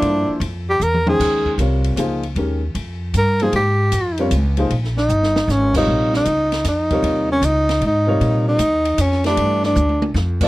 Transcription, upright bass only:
X:1
M:3/4
L:1/8
Q:"Swing" 1/4=154
K:Cmix
V:1 name="Upright bass" clef=bass
G,, z F,,2 E,,2 | [K:Ebmix] E,,2 C,,2 D,,2 | E,,2 F,,2 G,,2 | A,,2 F,,2 D,,2 |
B,,,2 G,,,2 A,,,2 | B,,,2 D,,2 F,,2 | E,,2 D,,2 A,,2 | B,,2 E,,2 F,,2 |
G,,2 =D,,2 F,,2 |]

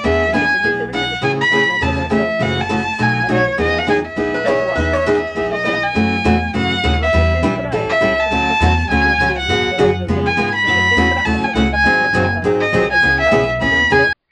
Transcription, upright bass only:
X:1
M:4/4
L:1/8
Q:"Swing" 1/4=203
K:E
V:1 name="Upright bass" clef=bass
E,,4 B,,,4 | A,,,4 E,,4 | F,,,4 B,,,4 | E,,4 B,,,4 |
E,,4 B,,,4 | F,,2 E,,2 F,,2 D,,2 | E,,2 B,,,2 A,,, z C,,2 | =D,,2 E,,2 D,,2 C,,2 |
G,, z F,,2 ^E,,2 G,,2 | F,,2 E,,2 D,, z C,,2 | G,,,2 F,,,2 G,,,2 ^B,,,2 | C,,2 B,,,2 D,,2 E,, z |]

